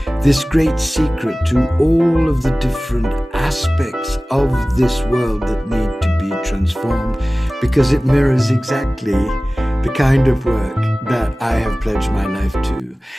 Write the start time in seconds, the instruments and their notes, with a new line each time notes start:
0.07 sub bass A1, grand piano C4 E4 A4 D5
0.37 analog synth lead D5
0.52 sub bass G1
0.66 sub bass A1, grand piano C4 E4 A4 C5
0.96 sub bass A1, grand piano C4 E4 A4 B4
1.26 analog synth lead E5
1.41 sub bass E2
1.55 sub bass A1, grand piano C4 E4 A4 C5, analog synth lead E5
1.70 sub bass E2
1.85 sub bass A1
2.00 grand piano C4 E4 A4 C5
2.15 sub bass B1, analog synth lead C5
2.30 sub bass A1
2.44 sub bass E1, grand piano D4 E4 G4 B4
2.74 analog synth lead D5
2.89 sub bass G1
3.04 sub bass E1, grand piano D4 E4 G4 B4
3.34 sub bass E1, grand piano D4 E4 G4 B4
3.63 sub bass E2, analog synth lead E5
3.93 grand piano D4 E4 G4 B4, analog synth lead E5
4.08 sub bass E1
4.37 sub bass G1, grand piano D4 E4 G4 B4
4.52 sub bass A1, analog synth lead B4
4.67 sub bass B1
4.82 sub bass E1, grand piano D4 E4 G4 B4
5.12 analog synth lead D5
5.27 sub bass D1
5.41 sub bass E1, grand piano D4 E4 G4 B4
5.71 sub bass E1, grand piano D4 E4 G4 B4
6.01 sub bass E2, analog synth lead E5
6.30 grand piano D4 E4 G4 B4, analog synth lead E5
6.46 sub bass E1
6.61 sub bass E2
6.75 grand piano D4 E4 G4 B4
6.90 sub bass A1, grand piano C4 E4 A4 C5, analog synth lead C5
7.05 sub bass E1
7.20 sub bass A1
7.50 analog synth lead D5
7.64 sub bass B1
7.79 sub bass A1, grand piano C4 E4 A4 C5
8.09 sub bass A1, grand piano C4 E4 A4 D5
8.39 sub bass A2, analog synth lead E5
8.68 grand piano C4 E4 A4 C5, analog synth lead E5
8.83 sub bass A1
9.13 sub bass B1, grand piano C4 E4 A4 C5
9.28 sub bass D1, analog synth lead C5
9.43 sub bass E1
9.57 sub bass A1, grand piano C4 E4 A4 C5
9.88 analog synth lead D5
10.02 sub bass G1
10.17 sub bass A1, grand piano C4 E4 A4 C5
10.46 sub bass A1, grand piano C4 E4 A4 C5
10.76 sub bass A2, analog synth lead E5
11.06 grand piano C4 E4 A4 C5, analog synth lead E5
11.21 sub bass A1
11.50 sub bass B1, grand piano C4 E4 A4 D5
11.65 sub bass D1, analog synth lead D5
11.80 sub bass E1
11.95 sub bass A1, grand piano C4 E4 G4 A4
12.25 analog synth lead D5
12.40 sub bass B1
12.54 sub bass A1, grand piano C4 E4 G4 A4